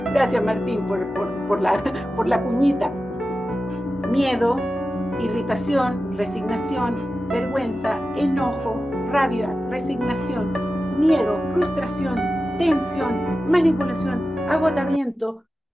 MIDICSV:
0, 0, Header, 1, 2, 480
1, 0, Start_track
1, 0, Key_signature, 2, "minor"
1, 0, Tempo, 567644
1, 37, Time_signature, 3, 2, 24, 8
1, 3878, Tempo, 541028
1, 10118, Tempo, 553506
1, 13022, End_track
2, 0, Start_track
2, 0, Title_t, "Grand piano"
2, 0, Program_c, 0, 0
2, 0, Control_c, 0, 64, 127
2, 48, Note_on_c, 0, 76, 89
2, 54, Note_on_c, 0, 35, 58
2, 55, Control_c, 0, 64, 0
2, 180, Control_c, 0, 64, 127
2, 194, Note_off_c, 0, 35, 0
2, 208, Note_on_c, 0, 54, 36
2, 212, Note_on_c, 0, 59, 39
2, 216, Note_on_c, 0, 62, 42
2, 339, Note_off_c, 0, 54, 0
2, 341, Note_off_c, 0, 59, 0
2, 343, Note_off_c, 0, 62, 0
2, 354, Note_on_c, 0, 54, 44
2, 360, Note_on_c, 0, 59, 40
2, 363, Note_on_c, 0, 62, 42
2, 490, Note_off_c, 0, 54, 0
2, 493, Note_off_c, 0, 59, 0
2, 495, Note_off_c, 0, 62, 0
2, 509, Note_on_c, 0, 54, 38
2, 512, Note_on_c, 0, 59, 41
2, 517, Note_on_c, 0, 62, 45
2, 648, Note_off_c, 0, 54, 0
2, 649, Note_off_c, 0, 59, 0
2, 652, Note_off_c, 0, 62, 0
2, 662, Note_on_c, 0, 54, 40
2, 667, Note_on_c, 0, 59, 36
2, 671, Note_on_c, 0, 62, 39
2, 802, Note_off_c, 0, 54, 0
2, 805, Note_off_c, 0, 59, 0
2, 809, Note_off_c, 0, 62, 0
2, 815, Note_on_c, 0, 54, 39
2, 818, Note_on_c, 0, 59, 35
2, 823, Note_on_c, 0, 62, 42
2, 961, Note_off_c, 0, 54, 0
2, 963, Note_off_c, 0, 59, 0
2, 966, Note_off_c, 0, 62, 0
2, 977, Note_on_c, 0, 74, 67
2, 985, Note_off_c, 0, 76, 0
2, 985, Note_on_c, 0, 54, 41
2, 986, Note_on_c, 0, 59, 38
2, 991, Note_on_c, 0, 62, 42
2, 1128, Note_off_c, 0, 54, 0
2, 1129, Note_off_c, 0, 59, 0
2, 1132, Note_off_c, 0, 62, 0
2, 1148, Note_on_c, 0, 54, 43
2, 1153, Note_on_c, 0, 59, 43
2, 1156, Note_on_c, 0, 62, 48
2, 1292, Note_off_c, 0, 54, 0
2, 1295, Note_off_c, 0, 59, 0
2, 1296, Note_off_c, 0, 62, 0
2, 1310, Note_on_c, 0, 54, 34
2, 1317, Note_on_c, 0, 59, 34
2, 1319, Note_on_c, 0, 62, 38
2, 1457, Note_off_c, 0, 54, 0
2, 1461, Note_off_c, 0, 59, 0
2, 1462, Note_off_c, 0, 62, 0
2, 1464, Note_off_c, 0, 74, 0
2, 1477, Note_on_c, 0, 74, 72
2, 1483, Note_on_c, 0, 37, 50
2, 1489, Control_c, 0, 64, 0
2, 1619, Control_c, 0, 64, 127
2, 1639, Note_off_c, 0, 37, 0
2, 1640, Note_on_c, 0, 54, 36
2, 1647, Note_on_c, 0, 59, 33
2, 1647, Note_on_c, 0, 66, 35
2, 1787, Note_off_c, 0, 54, 0
2, 1790, Note_off_c, 0, 59, 0
2, 1793, Note_off_c, 0, 66, 0
2, 1800, Note_on_c, 0, 54, 34
2, 1802, Note_on_c, 0, 59, 34
2, 1805, Note_on_c, 0, 66, 36
2, 1951, Note_off_c, 0, 54, 0
2, 1952, Note_off_c, 0, 59, 0
2, 1954, Note_off_c, 0, 66, 0
2, 1963, Note_on_c, 0, 73, 52
2, 1973, Note_off_c, 0, 74, 0
2, 1973, Note_on_c, 0, 54, 35
2, 1976, Note_on_c, 0, 59, 38
2, 1981, Note_on_c, 0, 66, 35
2, 2120, Note_off_c, 0, 54, 0
2, 2121, Note_off_c, 0, 59, 0
2, 2124, Note_off_c, 0, 66, 0
2, 2147, Note_on_c, 0, 54, 31
2, 2151, Note_on_c, 0, 59, 35
2, 2154, Note_on_c, 0, 66, 37
2, 2288, Note_off_c, 0, 54, 0
2, 2290, Note_off_c, 0, 59, 0
2, 2292, Note_off_c, 0, 66, 0
2, 2305, Note_on_c, 0, 54, 33
2, 2305, Note_on_c, 0, 59, 35
2, 2309, Note_on_c, 0, 66, 38
2, 2446, Note_off_c, 0, 54, 0
2, 2446, Note_off_c, 0, 59, 0
2, 2449, Note_off_c, 0, 66, 0
2, 2455, Note_off_c, 0, 73, 0
2, 2473, Note_on_c, 0, 54, 38
2, 2474, Note_on_c, 0, 59, 39
2, 2481, Note_on_c, 0, 66, 40
2, 2609, Note_off_c, 0, 54, 0
2, 2611, Note_off_c, 0, 59, 0
2, 2615, Note_off_c, 0, 66, 0
2, 2622, Note_on_c, 0, 54, 38
2, 2628, Note_on_c, 0, 59, 38
2, 2632, Note_on_c, 0, 66, 40
2, 2705, Note_on_c, 0, 69, 61
2, 2765, Note_off_c, 0, 54, 0
2, 2769, Note_off_c, 0, 59, 0
2, 2771, Note_off_c, 0, 66, 0
2, 2790, Note_on_c, 0, 54, 35
2, 2793, Note_on_c, 0, 66, 38
2, 2796, Note_on_c, 0, 59, 35
2, 2928, Note_off_c, 0, 54, 0
2, 2930, Note_off_c, 0, 66, 0
2, 2932, Note_off_c, 0, 59, 0
2, 2941, Note_off_c, 0, 69, 0
2, 2947, Note_on_c, 0, 71, 57
2, 2951, Note_on_c, 0, 35, 49
2, 2953, Control_c, 0, 64, 0
2, 3105, Note_on_c, 0, 62, 35
2, 3106, Control_c, 0, 64, 127
2, 3265, Note_on_c, 0, 42, 35
2, 3353, Note_off_c, 0, 62, 0
2, 3412, Note_on_c, 0, 74, 66
2, 3416, Note_off_c, 0, 71, 0
2, 3419, Note_on_c, 0, 54, 39
2, 3511, Note_off_c, 0, 42, 0
2, 3569, Note_on_c, 0, 42, 33
2, 3665, Note_off_c, 0, 54, 0
2, 3733, Note_on_c, 0, 54, 36
2, 3818, Note_off_c, 0, 42, 0
2, 3869, Note_on_c, 0, 73, 77
2, 3876, Note_on_c, 0, 66, 40
2, 3880, Note_off_c, 0, 74, 0
2, 3982, Note_off_c, 0, 54, 0
2, 4034, Note_on_c, 0, 62, 43
2, 4138, Note_off_c, 0, 66, 0
2, 4202, Note_on_c, 0, 42, 36
2, 4297, Note_off_c, 0, 62, 0
2, 4337, Note_off_c, 0, 35, 0
2, 4355, Note_on_c, 0, 71, 70
2, 4360, Note_off_c, 0, 73, 0
2, 4364, Note_off_c, 0, 42, 0
2, 4366, Note_on_c, 0, 35, 46
2, 4381, Control_c, 0, 64, 0
2, 4508, Control_c, 0, 64, 127
2, 4519, Note_on_c, 0, 62, 37
2, 4684, Note_on_c, 0, 42, 37
2, 4780, Note_off_c, 0, 62, 0
2, 4842, Note_on_c, 0, 67, 55
2, 4844, Note_off_c, 0, 71, 0
2, 4849, Note_on_c, 0, 55, 40
2, 4945, Note_off_c, 0, 42, 0
2, 5015, Note_on_c, 0, 42, 37
2, 5108, Note_off_c, 0, 55, 0
2, 5174, Note_on_c, 0, 55, 38
2, 5270, Note_off_c, 0, 42, 0
2, 5330, Note_off_c, 0, 67, 0
2, 5342, Note_on_c, 0, 66, 46
2, 5430, Note_off_c, 0, 55, 0
2, 5500, Note_on_c, 0, 62, 47
2, 5565, Note_on_c, 0, 69, 68
2, 5594, Note_off_c, 0, 66, 0
2, 5659, Note_on_c, 0, 42, 38
2, 5752, Note_off_c, 0, 62, 0
2, 5777, Note_off_c, 0, 35, 0
2, 5809, Note_off_c, 0, 69, 0
2, 5809, Note_on_c, 0, 71, 63
2, 5812, Note_on_c, 0, 35, 47
2, 5816, Note_off_c, 0, 42, 0
2, 5831, Control_c, 0, 64, 0
2, 5966, Control_c, 0, 64, 127
2, 5968, Note_on_c, 0, 62, 39
2, 6129, Note_on_c, 0, 42, 37
2, 6226, Note_off_c, 0, 62, 0
2, 6288, Note_on_c, 0, 76, 83
2, 6290, Note_off_c, 0, 71, 0
2, 6295, Note_on_c, 0, 54, 40
2, 6386, Note_off_c, 0, 42, 0
2, 6449, Note_on_c, 0, 42, 37
2, 6549, Note_off_c, 0, 54, 0
2, 6612, Note_on_c, 0, 54, 39
2, 6706, Note_off_c, 0, 42, 0
2, 6767, Note_on_c, 0, 74, 71
2, 6769, Note_off_c, 0, 76, 0
2, 6771, Note_on_c, 0, 66, 44
2, 6866, Note_off_c, 0, 54, 0
2, 6921, Note_on_c, 0, 62, 46
2, 7024, Note_off_c, 0, 66, 0
2, 7084, Note_on_c, 0, 42, 41
2, 7177, Note_off_c, 0, 62, 0
2, 7208, Note_off_c, 0, 35, 0
2, 7234, Note_on_c, 0, 73, 74
2, 7242, Note_off_c, 0, 74, 0
2, 7243, Note_off_c, 0, 42, 0
2, 7247, Note_on_c, 0, 37, 49
2, 7259, Control_c, 0, 64, 0
2, 7405, Note_on_c, 0, 59, 40
2, 7413, Control_c, 0, 64, 127
2, 7567, Note_on_c, 0, 49, 41
2, 7656, Note_off_c, 0, 59, 0
2, 7713, Note_off_c, 0, 73, 0
2, 7725, Note_on_c, 0, 69, 64
2, 7735, Note_on_c, 0, 54, 44
2, 7818, Note_off_c, 0, 49, 0
2, 7894, Note_on_c, 0, 49, 41
2, 7982, Note_off_c, 0, 54, 0
2, 8047, Note_on_c, 0, 54, 44
2, 8142, Note_off_c, 0, 49, 0
2, 8202, Note_off_c, 0, 69, 0
2, 8209, Note_on_c, 0, 66, 49
2, 8300, Note_off_c, 0, 54, 0
2, 8377, Note_on_c, 0, 59, 48
2, 8462, Note_off_c, 0, 66, 0
2, 8535, Note_on_c, 0, 49, 42
2, 8626, Note_off_c, 0, 59, 0
2, 8647, Note_off_c, 0, 37, 0
2, 8688, Note_off_c, 0, 49, 0
2, 8690, Note_on_c, 0, 71, 80
2, 8699, Control_c, 0, 64, 0
2, 8701, Note_on_c, 0, 35, 56
2, 8816, Control_c, 0, 64, 127
2, 8857, Note_on_c, 0, 62, 43
2, 9024, Note_on_c, 0, 42, 40
2, 9103, Note_off_c, 0, 62, 0
2, 9163, Note_off_c, 0, 71, 0
2, 9170, Note_on_c, 0, 74, 83
2, 9182, Note_on_c, 0, 54, 48
2, 9267, Note_off_c, 0, 42, 0
2, 9345, Note_on_c, 0, 42, 43
2, 9426, Note_off_c, 0, 54, 0
2, 9499, Note_on_c, 0, 54, 46
2, 9589, Note_off_c, 0, 42, 0
2, 9645, Note_off_c, 0, 74, 0
2, 9647, Note_on_c, 0, 73, 84
2, 9657, Note_on_c, 0, 66, 51
2, 9746, Note_off_c, 0, 54, 0
2, 9809, Note_on_c, 0, 62, 51
2, 9906, Note_off_c, 0, 66, 0
2, 9960, Note_on_c, 0, 42, 45
2, 10062, Note_off_c, 0, 62, 0
2, 10096, Note_off_c, 0, 35, 0
2, 10116, Note_on_c, 0, 74, 83
2, 10121, Note_off_c, 0, 42, 0
2, 10125, Note_off_c, 0, 73, 0
2, 10127, Note_on_c, 0, 35, 54
2, 10140, Control_c, 0, 64, 0
2, 10281, Control_c, 0, 64, 127
2, 10285, Note_on_c, 0, 62, 45
2, 10438, Note_on_c, 0, 42, 43
2, 10537, Note_off_c, 0, 62, 0
2, 10594, Note_on_c, 0, 78, 88
2, 10595, Note_off_c, 0, 74, 0
2, 10599, Note_on_c, 0, 55, 49
2, 10693, Note_off_c, 0, 42, 0
2, 10769, Note_on_c, 0, 42, 43
2, 10853, Note_off_c, 0, 55, 0
2, 10915, Note_on_c, 0, 55, 44
2, 11018, Note_off_c, 0, 42, 0
2, 11068, Note_on_c, 0, 74, 85
2, 11073, Note_off_c, 0, 78, 0
2, 11077, Note_on_c, 0, 66, 49
2, 11169, Note_off_c, 0, 55, 0
2, 11236, Note_on_c, 0, 62, 52
2, 11309, Note_off_c, 0, 74, 0
2, 11320, Note_on_c, 0, 69, 74
2, 11330, Note_off_c, 0, 66, 0
2, 11397, Note_on_c, 0, 42, 42
2, 11488, Note_off_c, 0, 62, 0
2, 11518, Note_off_c, 0, 35, 0
2, 11540, Note_on_c, 0, 71, 64
2, 11553, Note_off_c, 0, 42, 0
2, 11554, Note_off_c, 0, 69, 0
2, 11555, Note_on_c, 0, 35, 54
2, 11568, Control_c, 0, 64, 0
2, 11710, Note_on_c, 0, 62, 39
2, 11725, Control_c, 0, 64, 127
2, 11862, Note_on_c, 0, 42, 42
2, 11963, Note_off_c, 0, 62, 0
2, 12014, Note_on_c, 0, 74, 72
2, 12018, Note_on_c, 0, 54, 40
2, 12021, Note_off_c, 0, 71, 0
2, 12119, Note_off_c, 0, 42, 0
2, 12180, Note_on_c, 0, 42, 37
2, 12279, Note_off_c, 0, 54, 0
2, 12349, Note_on_c, 0, 54, 40
2, 12441, Note_off_c, 0, 42, 0
2, 12503, Note_off_c, 0, 74, 0
2, 12503, Note_on_c, 0, 73, 73
2, 12513, Note_on_c, 0, 66, 41
2, 12607, Note_off_c, 0, 54, 0
2, 12667, Note_on_c, 0, 62, 44
2, 12746, Note_on_c, 0, 71, 65
2, 12750, Note_off_c, 0, 73, 0
2, 12771, Note_off_c, 0, 66, 0
2, 12832, Note_on_c, 0, 42, 35
2, 12932, Note_off_c, 0, 62, 0
2, 12934, Note_off_c, 0, 71, 0
2, 12936, Note_on_c, 0, 74, 49
2, 12968, Note_off_c, 0, 35, 0
2, 12987, Note_on_c, 0, 73, 64
2, 13000, Note_off_c, 0, 42, 0
2, 13000, Note_off_c, 0, 74, 0
2, 13017, Control_c, 0, 64, 0
2, 13022, Note_off_c, 0, 73, 0
2, 13022, End_track
0, 0, End_of_file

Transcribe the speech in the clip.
Gracias, Martín, por, por, por, la, por la cuñita. Miedo, irritación, resignación, vergüenza, enojo, rabia, resignación, miedo, frustración, tensión, manipulación, agotamiento.